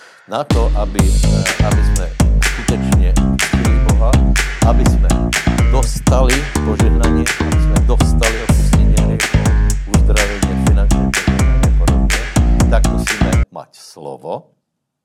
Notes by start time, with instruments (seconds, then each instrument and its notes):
0.50 kick, snare
0.99 slap bass G#1, kick, closed hi-hat, crash
1.23 slap bass G#1, closed hi-hat
1.47 clap, closed hi-hat
1.59 slap bass G#1
1.71 slap bass G#2, kick, closed hi-hat
1.96 closed hi-hat
2.20 slap bass G#1, kick, closed hi-hat
2.44 clap, closed hi-hat
2.68 slap bass C2, closed hi-hat
2.92 kick, closed hi-hat
3.16 slap bass C2, closed hi-hat
3.41 clap, closed hi-hat
3.53 slap bass C2
3.65 slap bass C3, kick, closed hi-hat
3.89 kick, closed hi-hat
4.13 slap bass C2, kick, closed hi-hat
4.37 clap, closed hi-hat
4.62 slap bass A#1, kick, closed hi-hat
4.86 kick, closed hi-hat
5.10 slap bass A#1, closed hi-hat
5.34 clap, closed hi-hat
5.46 slap bass A#1
5.58 slap bass A#2, kick, closed hi-hat
5.83 closed hi-hat
6.07 slap bass A#1, kick, closed hi-hat
6.31 clap, closed hi-hat
6.55 slap bass D2, closed hi-hat
6.80 slap bass D#2, kick, closed hi-hat
7.04 slap bass D#2, closed hi-hat
7.28 clap, closed hi-hat
7.40 slap bass D#2
7.52 slap bass D#3, kick, closed hi-hat
7.76 kick, closed hi-hat
8.00 slap bass D#2, kick, closed hi-hat
8.24 clap, closed hi-hat
8.49 slap bass G1, kick, open hi-hat
8.73 slap bass G#1, kick, closed hi-hat
8.97 slap bass G#1, closed hi-hat
9.21 clap, closed hi-hat
9.34 slap bass G#1
9.45 slap bass G#2, kick, closed hi-hat
9.70 closed hi-hat
9.94 slap bass G#1, kick, closed hi-hat
10.18 clap, closed hi-hat
10.42 slap bass C2, closed hi-hat
10.67 kick, closed hi-hat
10.91 slap bass C2, closed hi-hat
11.15 clap, closed hi-hat
11.27 slap bass C2
11.39 slap bass C3, kick, closed hi-hat
11.63 kick, closed hi-hat
11.88 slap bass C2, kick, closed hi-hat
12.12 clap, closed hi-hat
12.36 slap bass A#1, kick, closed hi-hat
12.60 kick, closed hi-hat
12.84 slap bass A#1, closed hi-hat
13.08 clap, closed hi-hat
13.21 slap bass A#1
13.33 slap bass A#2, kick, closed hi-hat